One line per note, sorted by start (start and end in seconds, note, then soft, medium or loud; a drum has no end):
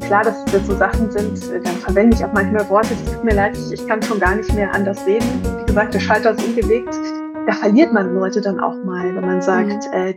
0.00 0.18 A#2 medium
0.00 0.12 C#4 medium
0.23 0.59 C#4 medium
0.23 closed hi-hat medium
0.47 0.56 A#1 medium
0.47 snare medium
0.47 closed hi-hat medium
0.59 0.77 C#2 medium
0.70 0.89 A#3 medium
0.70 kick medium
0.70 closed hi-hat soft
0.93 1.03 B1 medium
0.93 1.30 B3 medium
0.93 kick medium
0.93 closed hi-hat medium
1.17 1.36 F#2 medium
1.17 snare soft
1.17 closed hi-hat medium
1.41 1.78 B3 medium
1.41 closed hi-hat medium
1.65 snare medium
1.65 closed hi-hat medium
1.88 2.07 F#4 medium
1.88 kick medium
1.88 closed hi-hat medium
2.12 2.21 F#1 medium
2.12 2.49 C#4 medium
2.12 kick medium
2.12 closed hi-hat medium
2.35 2.54 F#2 medium
2.35 closed hi-hat medium
2.59 2.96 C#4 medium
2.59 closed hi-hat medium
2.83 2.93 F#1 medium
2.83 snare loud
2.83 closed hi-hat medium
2.95 3.14 D#2 medium
3.06 3.25 A#3 medium
3.06 kick medium
3.06 closed hi-hat soft
3.31 3.40 G#1 medium
3.31 3.67 B3 medium
3.31 kick loud
3.31 closed hi-hat medium
3.54 3.73 D#2 medium
3.54 closed hi-hat medium
3.78 4.15 B3 medium
3.78 closed hi-hat soft
4.02 snare loud
4.02 closed hi-hat medium
4.26 4.44 F#4 medium
4.26 kick medium
4.26 closed hi-hat soft
4.49 4.59 A#1 medium
4.49 4.86 C#4 medium
4.49 kick medium
4.49 closed hi-hat medium
4.73 4.92 A#2 medium
4.73 closed hi-hat medium
4.96 5.33 C#4 medium
4.96 closed hi-hat medium
5.20 5.30 A#1 medium
5.20 snare medium
5.20 closed hi-hat medium
5.33 5.51 F#2 medium
5.44 5.62 A#3 medium
5.44 kick medium
5.44 closed hi-hat medium
5.68 5.77 B1 medium
5.68 6.05 B3 medium
5.68 kick medium
5.68 closed hi-hat medium
5.92 6.10 F#2 medium
5.92 closed hi-hat medium
6.15 6.52 B3 medium
6.15 closed hi-hat soft
6.38 snare medium
6.38 closed hi-hat medium
6.62 6.81 F#4 medium
6.62 kick medium
6.62 closed hi-hat soft
6.87 7.23 D#4 medium
7.34 7.71 D#4 medium
7.81 7.99 A#3 medium
8.04 8.41 B3 medium
8.52 8.89 B3 medium
8.99 9.18 F#4 medium
9.23 9.59 C#4 medium
9.70 10.04 C#4 medium